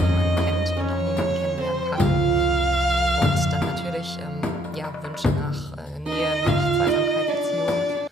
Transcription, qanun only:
0.03 0.76 C#4 medium
0.09 1.54 D#4 medium
0.77 1.64 C#4 medium
1.58 3.18 C4 medium
1.98 4.39 F4 medium
6.06 6.18 D#4 medium
6.12 6.25 D4 medium
6.19 6.86 D#4 medium
6.45 7.79 F4 medium
6.86 7.34 D#4 medium
7.28 7.34 D4 medium
7.34 7.44 D4 soft
7.44 7.52 D4 medium
7.52 7.57 D4 soft
7.58 7.65 D4 medium
7.66 7.72 D4 soft
7.73 7.80 D4 medium
7.81 7.89 D4 soft
7.89 7.96 D4 medium
7.97 8.08 D4 medium

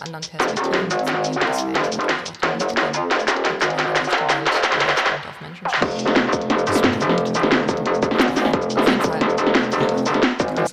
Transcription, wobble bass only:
0.40 0.55 F1 medium
0.57 0.89 D#1 loud
0.91 1.40 G#1 loud
1.41 1.74 C2 loud
1.75 2.08 F1 medium
2.43 2.93 F#1 loud
2.94 3.10 F2 loud
3.11 3.27 F1 loud
3.28 3.60 D#1 loud
3.62 4.11 G#1 loud
4.13 4.45 C2 loud
4.47 4.79 F1 medium
4.81 5.14 F#1 loud
5.82 6.66 F1 medium
6.67 7.50 F1 loud
7.52 8.01 F1 loud
8.03 8.18 F1 loud
8.19 8.52 G#1 loud
8.53 9.37 F1 medium
9.38 10.21 F1 loud
10.40 10.67 G#1 loud

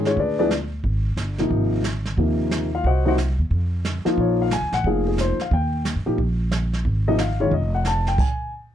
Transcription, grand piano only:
0.00 0.15 D#3 medium
0.00 0.15 G#3 medium
0.06 0.18 C#4 medium
0.06 0.18 F4 medium
0.06 0.18 G#4 medium
0.06 0.18 C#5 medium
0.20 0.38 D4 soft
0.20 0.39 G#4 soft
0.20 0.39 B4 soft
0.20 0.38 D5 medium
0.39 0.50 F3 medium
0.39 0.50 G#3 medium
0.39 0.50 B3 medium
0.39 0.51 D4 medium
0.39 0.50 E4 medium
0.39 0.51 G#4 medium
0.39 0.51 B4 medium
0.39 0.51 D5 medium
1.39 1.82 C3 soft
1.39 1.82 F3 soft
1.39 1.82 A#3 soft
1.39 1.82 D#4 medium
2.18 2.68 C3 soft
2.18 2.68 F3 soft
2.18 2.68 A#3 soft
2.18 2.69 D#4 soft
2.75 2.85 F4 medium
2.75 2.85 F5 medium
2.86 3.06 F#4 medium
2.86 3.06 C5 medium
2.86 3.06 D#5 medium
2.86 3.06 F#5 medium
3.05 3.16 C3 medium
3.05 3.16 F3 medium
3.05 3.16 A#3 medium
3.05 3.16 D#4 medium
3.05 3.15 F#4 medium
3.05 3.15 C5 medium
3.05 3.15 D#5 medium
3.05 3.15 F#5 medium
4.05 4.48 F3 medium
4.05 4.49 A#3 medium
4.05 4.49 D#4 medium
4.05 4.49 F4 medium
4.21 4.40 C#5 medium
4.42 4.52 F5 medium
4.53 4.73 G#5 medium
4.74 4.85 F#5 medium
4.86 5.36 F3 soft
4.86 5.36 A#3 soft
4.86 5.36 D#4 soft
4.86 5.07 G#4 medium
4.86 5.07 F5 medium
5.08 5.19 G#4 medium
5.21 5.40 C5 medium
5.42 5.52 F5 medium
5.53 5.84 G5 medium
6.06 6.17 F3 soft
6.06 6.17 A#3 soft
6.06 6.17 D#4 soft
6.06 6.17 G4 medium
7.08 7.18 C3 medium
7.08 7.18 F3 medium
7.08 7.18 A#3 soft
7.08 7.18 D#4 medium
7.08 7.19 D#5 medium
7.21 7.40 F5 medium
7.40 7.51 D#3 medium
7.40 7.51 G#3 medium
7.40 7.51 C#4 medium
7.40 7.51 F4 medium
7.40 7.52 C#5 medium
7.54 7.74 D#5 medium
7.75 7.86 F#5 medium
7.87 8.07 A5 medium
8.08 8.19 G5 medium
8.20 8.51 G#5 medium

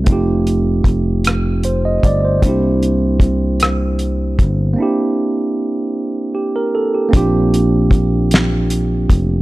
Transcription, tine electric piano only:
0.04 2.37 A3 medium
0.04 2.38 C4 medium
0.09 2.39 D#4 medium
0.09 2.40 F4 medium
0.13 2.41 G4 medium
1.65 1.83 C5 medium
1.85 2.03 D#5 medium
2.05 2.23 D5 medium
2.25 2.61 C5 soft
2.40 4.72 A#3 medium
2.40 4.74 C4 medium
2.44 4.75 D4 medium
2.44 4.76 E4 medium
2.49 4.77 G4 medium
4.74 7.07 A#3 medium
4.74 7.08 C4 medium
4.78 7.09 D4 medium
4.78 7.10 E4 medium
4.83 6.33 G4 medium
6.35 6.53 G4 medium
6.56 6.74 A#4 medium
6.75 6.93 A4 medium
6.94 7.16 G4 medium
7.09 9.42 A#3 medium
7.09 9.42 C4 medium
7.13 9.42 D4 medium
7.13 9.42 F4 medium
7.13 9.42 G4 medium

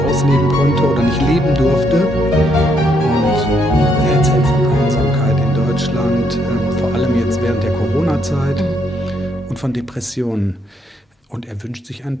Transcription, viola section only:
0.06 0.28 A#3 soft
0.06 0.28 F#4 soft
0.29 0.51 A#3 soft
0.29 0.51 F#4 soft
0.52 0.73 A#3 soft
0.52 0.74 F#4 soft
0.75 0.96 A#3 soft
0.75 0.96 F#4 soft
0.97 1.19 A#3 soft
0.97 1.19 F#4 soft
1.20 1.41 A#3 soft
1.20 1.41 F#4 soft
1.42 1.64 A#3 soft
1.42 1.64 F#4 soft
1.65 1.86 A#3 soft
1.65 1.86 F#4 soft
1.87 2.08 A#3 soft
1.87 2.08 F#4 soft
2.09 2.31 A#3 soft
2.09 2.31 F#4 soft
2.32 2.53 A#3 medium
2.32 2.53 G4 medium
2.54 2.76 A#3 soft
2.54 2.76 G4 soft
2.77 2.99 A#3 soft
2.77 2.99 G4 soft
3.00 3.23 A#3 soft
3.00 3.23 G4 soft
3.24 3.46 G#3 soft
3.24 3.46 G#4 soft
3.48 3.70 G#3 soft
3.48 3.70 G#4 soft
3.71 3.94 A#3 medium
3.71 3.94 F#4 soft
3.95 4.19 A#3 soft
3.95 4.19 F#4 soft
4.20 4.44 A#3 soft
4.20 4.44 F#4 soft
4.45 4.70 A#3 soft
4.45 4.70 F#4 soft
4.71 4.97 B3 soft
4.71 4.96 G#4 soft
4.98 5.24 B3 soft
4.98 5.24 G#4 soft
5.24 9.21 A#3 soft
5.24 9.21 F#4 soft

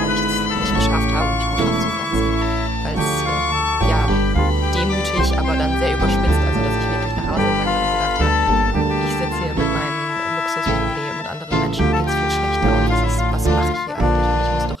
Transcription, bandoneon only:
0.07 0.45 B4 medium
0.07 0.46 B5 medium
0.49 0.87 A4 medium
0.49 0.88 A5 medium
0.90 1.15 G4 medium
0.90 1.19 G5 medium
1.18 1.56 F4 medium
1.18 1.61 F5 medium
1.59 2.65 E4 medium
1.59 2.66 E5 medium
2.97 3.24 G4 medium
2.97 3.26 G5 medium
3.25 3.51 F4 medium
3.25 3.51 F5 medium
3.52 3.79 A4 medium
3.52 3.81 A5 medium
3.80 4.07 G4 medium
3.80 4.05 G5 medium
4.06 4.34 G4 medium
4.06 4.33 G5 medium
4.35 4.49 F4 medium
4.35 4.47 F5 medium
4.62 4.76 G4 medium
4.62 4.75 G5 medium
4.76 4.83 B4 medium
4.76 4.82 B5 medium
4.89 5.17 D5 medium
4.89 5.18 D6 medium
5.16 5.25 C5 medium
5.16 5.23 C6 loud
5.30 5.39 D5 medium
5.30 5.37 D6 medium
5.44 5.59 C5 medium
5.44 5.57 C6 medium
5.71 7.05 G4 medium
5.71 7.04 G5 medium
7.38 7.63 G4 medium
7.38 7.63 G5 medium
7.66 8.16 F4 medium
7.66 8.21 F5 medium
8.20 8.70 A4 medium
8.20 8.71 A5 loud
8.74 8.80 G4 medium
8.74 8.81 G5 medium
8.90 9.27 G4 medium
8.90 9.27 G5 medium
9.31 9.43 F4 medium
9.31 9.44 F5 medium
9.58 11.20 E4 medium
9.58 11.21 E5 medium
11.51 11.65 F4 medium
11.51 11.64 F5 medium
11.79 11.92 G4 medium
11.79 11.92 G5 loud
11.93 12.00 A4 medium
11.93 11.99 A5 medium
12.07 12.87 G4 medium
12.07 12.86 G5 loud
12.90 13.04 F4 medium
12.90 13.03 F5 medium
13.03 13.17 E4 medium
13.03 13.18 E5 medium
13.17 13.31 F4 medium
13.17 13.30 F5 medium
13.46 13.60 D4 medium
13.46 13.59 D5 medium
13.58 13.72 F4 medium
13.58 13.71 F5 medium
13.73 13.87 F4 medium
13.73 13.86 F5 medium
13.87 13.94 D4 medium
13.87 13.93 D5 medium
13.94 14.00 E5 medium
14.00 14.65 D4 medium
14.00 14.65 D5 medium

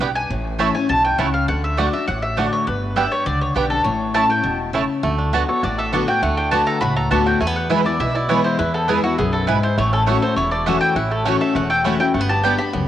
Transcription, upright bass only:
0.00 0.25 B1 medium
0.30 0.69 A1 medium
0.89 1.14 B1 medium
1.19 1.44 C#2 medium
1.48 1.87 D2 medium
2.08 2.46 A1 medium
2.67 3.06 G1 loud
3.26 3.51 C#2 medium
3.56 3.81 B1 medium
3.85 4.24 A1 medium
4.45 4.83 E1 medium
5.03 5.42 D2 medium
5.63 6.02 A1 medium
6.22 6.61 D2 loud
6.81 7.07 C#2 medium
7.11 7.36 D2 medium
7.41 7.79 E2 medium
8.00 8.39 B1 medium
8.59 8.98 E2 loud
9.18 9.57 B1 medium
9.78 10.16 A1 medium
10.36 10.75 E1 medium
10.96 11.35 A1 medium
11.55 11.94 E1 medium
12.14 12.53 G1 loud
12.74 12.88 C#2 medium

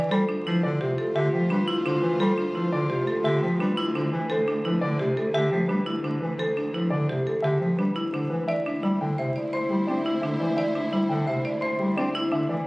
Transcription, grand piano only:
0.00 0.16 D5 medium
0.11 0.34 C5 medium
0.46 0.68 B4 medium
0.63 0.86 D5 medium
0.81 1.03 C5 medium
1.15 1.38 E5 medium
1.34 1.56 G4 medium
1.51 1.73 B4 medium
1.85 2.08 C5 medium
2.02 2.25 B4 medium
2.20 2.43 C5 loud
2.54 2.78 B4 medium
2.72 2.95 D5 loud
2.89 3.12 C5 medium
3.24 3.47 E5 loud
3.42 3.65 G4 medium
3.59 3.82 B4 medium
3.95 4.17 C5 medium
4.13 4.35 B4 medium
4.31 4.53 C5 medium
4.65 4.87 B4 medium
4.81 5.04 D5 medium
4.99 5.22 C5 medium
5.34 5.57 E5 medium
5.51 5.74 G4 medium
5.68 5.91 B4 medium
6.04 6.26 C5 medium
6.21 6.44 B4 medium
6.39 6.61 C5 medium
6.73 6.96 B4 medium
6.90 7.13 D5 medium
7.07 7.31 C5 medium
7.42 7.66 E5 medium
7.60 7.83 G4 medium
7.77 8.00 B4 medium
8.13 8.36 C5 medium
8.30 8.53 B4 medium
8.48 8.71 E5 medium
8.83 9.06 D5 medium
9.01 9.23 G5 medium
9.19 9.41 E5 medium
9.53 9.76 C6 medium
9.70 9.93 G4 medium
9.87 10.10 D5 medium
10.22 10.45 E5 medium
10.40 10.63 D5 medium
10.57 10.80 E5 medium
10.92 11.15 D5 medium
11.09 11.32 G5 medium
11.27 11.50 E5 medium
11.61 11.84 C6 medium
11.79 12.02 G4 medium
11.97 12.20 D5 medium
12.32 12.55 E5 medium
12.49 12.66 D5 medium

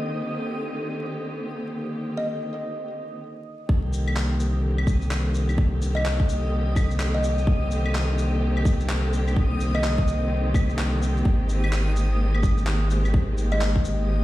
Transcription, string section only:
0.00 3.18 D3 medium
0.00 3.18 D#3 medium
0.00 3.18 A#3 medium
0.00 3.18 C4 medium
0.00 3.18 G4 medium
3.69 11.21 D3 medium
3.69 14.24 D#3 medium
3.69 14.24 A#3 medium
3.69 14.24 C4 medium
3.69 14.24 G4 medium
11.26 14.24 G#3 medium

